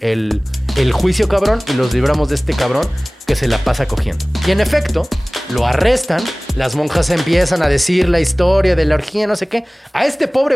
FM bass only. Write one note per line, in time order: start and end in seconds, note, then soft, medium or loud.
0.31 0.98 C2 loud
1.00 1.21 C2 loud
1.23 1.36 C2 loud
1.46 1.58 G1 loud
1.91 2.58 C2 medium
2.83 3.04 C2 loud
3.29 3.42 G1 medium
3.44 3.63 G1 medium
3.66 3.96 G1 medium
3.97 4.65 D2 loud
4.66 4.87 D2 loud
4.89 5.02 D2 loud
5.12 5.25 D1 loud
5.58 5.79 D2 medium
7.64 7.79 C2 loud
8.02 8.97 C2 loud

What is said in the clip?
el- el juicio cabrón y los libramos de este cabrón que se la pasa cogiendo. Y en efecto, lo arrestan, las monjas empiezan a decir la historia de la orgía, no sé qué. A este pobre